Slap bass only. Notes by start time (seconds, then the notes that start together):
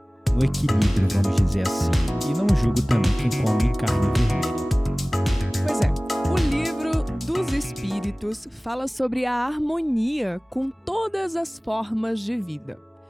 0.27 muted slap bass stroke
0.41 F#1
0.69 F#2
0.96 F#2
1.10 F#2
1.38 F#1
1.80 E2
2.08 A#1
2.49 muted slap bass stroke
2.63 C#2
2.91 C#3
3.19 C#3
3.32 C#3
3.60 A#2
3.88 C#2
4.02 C#2
4.30 C#3
4.71 muted slap bass stroke
4.85 F#1
5.12 F#2
5.40 F#2
5.54 F#2
5.82 F#1
6.24 E2
6.52 A#1
6.93 muted slap bass stroke
7.08 B1
7.36 B2
7.64 B2
7.77 B2
8.04 G#2
8.32 B1
8.47 B1
8.75 B2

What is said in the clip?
no equilíbrio, vamos dizer assim. E não julgo também quem come carne vermelha. Pois é, o livro dos Espíritos fala sobre a harmonia com todas as formas de vida.